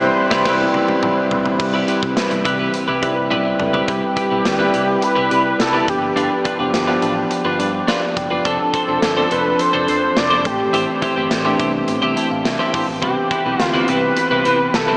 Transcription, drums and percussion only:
0.31 kick loud
0.31 snare loud
0.46 kick loud
0.46 snare loud
0.46 crash medium
0.74 high tom medium
0.88 high tom medium
1.03 mid tom medium
1.31 floor tom loud
1.46 floor tom medium
1.60 kick loud
1.60 crash medium
1.88 closed hi-hat medium
2.03 kick medium
2.17 snare loud
2.17 closed hi-hat medium
2.31 closed hi-hat soft
2.45 kick medium
2.45 closed hi-hat medium
2.74 closed hi-hat medium
3.03 kick medium
3.03 closed hi-hat medium
3.31 high tom medium
3.60 mid tom medium
3.74 floor tom medium
3.88 kick loud
3.88 closed hi-hat medium
4.17 kick medium
4.17 closed hi-hat medium
4.45 snare loud
4.45 closed hi-hat medium
4.74 closed hi-hat medium
5.02 closed hi-hat medium
5.31 closed hi-hat medium
5.60 snare loud
5.60 closed hi-hat medium
5.88 kick loud
5.88 closed hi-hat medium
6.17 closed hi-hat medium
6.45 kick medium
6.45 closed hi-hat medium
6.74 snare loud
6.74 closed hi-hat medium
7.02 closed hi-hat medium
7.31 closed hi-hat medium
7.60 closed hi-hat medium
7.88 snare loud
7.88 closed hi-hat medium
8.17 kick medium
8.17 closed hi-hat medium
8.45 kick loud
8.45 closed hi-hat medium
8.74 kick medium
8.74 closed hi-hat medium
9.02 snare loud
9.02 closed hi-hat medium
9.31 closed hi-hat medium
9.59 closed hi-hat medium
9.88 closed hi-hat medium
10.17 snare loud
10.17 closed hi-hat medium
10.45 kick loud
10.45 closed hi-hat medium
10.74 closed hi-hat medium
11.02 kick medium
11.02 closed hi-hat medium
11.31 snare medium
11.31 closed hi-hat medium
11.59 kick medium
11.59 closed hi-hat medium
11.88 closed hi-hat medium
12.17 closed hi-hat medium
12.45 snare loud
12.45 closed hi-hat medium
12.74 kick medium
12.74 open hi-hat medium
13.02 kick loud
13.02 closed hi-hat medium
13.31 kick medium
13.31 closed hi-hat medium
13.60 snare loud
13.60 closed hi-hat medium
13.88 closed hi-hat medium
14.17 closed hi-hat medium
14.45 closed hi-hat medium
14.74 snare loud
14.74 closed hi-hat medium

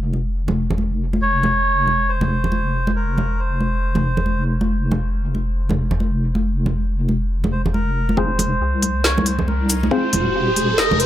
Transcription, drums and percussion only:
0.13 high conga medium
0.48 high conga medium
0.48 low conga medium
0.70 low conga medium
0.78 high conga medium
1.13 high conga medium
1.43 high conga medium
1.43 low conga medium
1.87 high conga medium
2.21 high conga medium
2.21 low conga medium
2.44 low conga medium
2.52 high conga medium
2.87 high conga medium
3.18 high conga medium
3.18 low conga medium
3.61 high conga soft
3.95 high conga medium
3.95 low conga medium
4.17 low conga medium
4.26 high conga medium
4.61 high conga medium
4.91 high conga medium
4.91 low conga medium
5.35 high conga medium
5.69 high conga medium
5.69 low conga medium
5.91 low conga medium
6.00 high conga medium
6.35 high conga medium
6.66 high conga medium
6.66 low conga medium
7.09 high conga medium
7.44 high conga medium
7.44 low conga medium
7.66 low conga medium
7.74 high conga medium
8.09 high conga medium
8.17 kick loud
8.39 closed hi-hat medium
8.39 high conga medium
8.39 low conga medium
8.82 closed hi-hat medium
8.82 high conga medium
9.04 snare loud
9.18 high conga medium
9.18 low conga medium
9.26 closed hi-hat medium
9.39 low conga medium
9.48 high conga medium
9.70 closed hi-hat medium
9.70 shaker medium
9.83 high conga medium
9.91 kick loud
10.13 closed hi-hat medium
10.13 high conga medium
10.13 low conga medium
10.56 closed hi-hat medium
10.56 high conga medium
10.78 snare loud
10.91 high conga medium
10.91 low conga loud
11.00 closed hi-hat medium

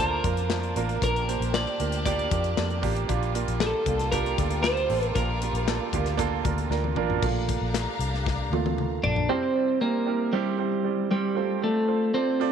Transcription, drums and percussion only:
0.24 kick medium
0.24 closed hi-hat medium
0.37 closed hi-hat soft
0.50 snare medium
0.50 clap medium
0.63 closed hi-hat soft
0.76 closed hi-hat medium
0.89 closed hi-hat soft
1.02 kick medium
1.02 closed hi-hat medium
1.16 closed hi-hat soft
1.29 closed hi-hat medium
1.42 closed hi-hat medium
1.54 snare loud
1.54 clap medium
1.67 closed hi-hat soft
1.80 closed hi-hat medium
1.92 closed hi-hat medium
2.06 kick medium
2.06 closed hi-hat medium
2.19 closed hi-hat soft
2.31 kick loud
2.31 closed hi-hat medium
2.44 closed hi-hat soft
2.57 snare loud
2.57 clap medium
2.70 closed hi-hat soft
2.83 kick medium
2.83 open hi-hat medium
2.96 closed hi-hat soft
3.09 kick medium
3.09 closed hi-hat medium
3.23 closed hi-hat soft
3.35 closed hi-hat medium
3.48 closed hi-hat medium
3.60 snare loud
3.60 clap medium
3.86 kick medium
3.86 closed hi-hat medium
4.00 snare soft
4.00 closed hi-hat medium
4.12 kick medium
4.12 closed hi-hat medium
4.26 closed hi-hat soft
4.38 kick medium
4.38 closed hi-hat medium
4.51 closed hi-hat soft
4.64 snare loud
4.64 clap medium
4.77 closed hi-hat soft
4.90 open hi-hat medium
5.03 closed hi-hat soft
5.16 kick medium
5.16 closed hi-hat medium
5.42 closed hi-hat medium
5.55 closed hi-hat soft
5.68 snare loud
5.68 clap medium
5.93 kick medium
5.93 closed hi-hat medium
6.06 snare soft
6.06 closed hi-hat soft
6.19 kick medium
6.19 closed hi-hat medium
6.45 kick loud
6.45 closed hi-hat medium
6.58 closed hi-hat soft
6.71 snare soft
6.84 high tom soft
6.96 mid tom medium
7.10 floor tom medium
7.23 kick loud
7.23 crash medium
7.49 kick medium
7.49 closed hi-hat medium
7.74 snare loud
7.74 clap medium
7.74 closed hi-hat medium
8.01 closed hi-hat medium
8.14 snare soft
8.26 kick medium
8.26 snare medium
8.53 high tom medium
8.66 high tom medium
8.78 mid tom medium
9.04 floor tom medium
9.16 floor tom medium

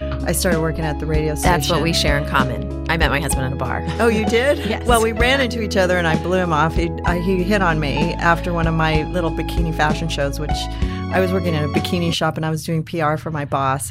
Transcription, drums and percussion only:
0.20 closed hi-hat soft
0.52 snare loud
0.52 closed hi-hat medium
0.83 closed hi-hat soft
1.14 kick medium
1.14 closed hi-hat soft
1.46 kick medium
1.46 closed hi-hat medium
1.77 closed hi-hat medium
2.08 kick medium
2.08 closed hi-hat soft
2.39 snare loud
2.39 closed hi-hat medium
2.71 closed hi-hat soft
3.02 kick medium
3.02 closed hi-hat soft
3.33 kick loud
3.33 closed hi-hat medium
3.65 closed hi-hat soft
3.95 snare soft
3.95 closed hi-hat soft
4.27 snare loud
4.27 closed hi-hat medium
4.58 closed hi-hat soft
4.89 kick medium
4.89 closed hi-hat soft
5.20 kick medium
5.20 closed hi-hat medium
5.52 closed hi-hat medium
5.83 closed hi-hat soft
6.14 snare loud
6.14 closed hi-hat medium
6.45 closed hi-hat soft
6.76 kick medium
6.76 closed hi-hat soft
7.07 kick loud
7.07 closed hi-hat medium
7.39 closed hi-hat medium
7.69 snare soft
7.69 closed hi-hat soft
8.01 snare loud
8.01 closed hi-hat medium
8.32 closed hi-hat soft
8.64 kick medium
8.64 closed hi-hat soft
8.95 kick loud
8.95 closed hi-hat medium
9.27 closed hi-hat medium
9.57 kick medium
9.57 closed hi-hat soft
9.90 snare loud
9.90 closed hi-hat medium
10.21 closed hi-hat soft
10.51 kick medium
10.51 closed hi-hat soft
10.82 kick loud
10.82 closed hi-hat medium
11.14 closed hi-hat soft
11.45 snare soft
11.45 closed hi-hat soft
11.76 snare loud
11.76 closed hi-hat medium
12.08 closed hi-hat soft

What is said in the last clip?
I started working at the radio station. That's what we share in common. I met my husband at a bar. Oh, you did? Yes. Well, we ran into each other, and I blew him off. He I, he hit on me after one of my little bikini fashion shows, which I was working in a bikini shop, and I was doing PR for my boss,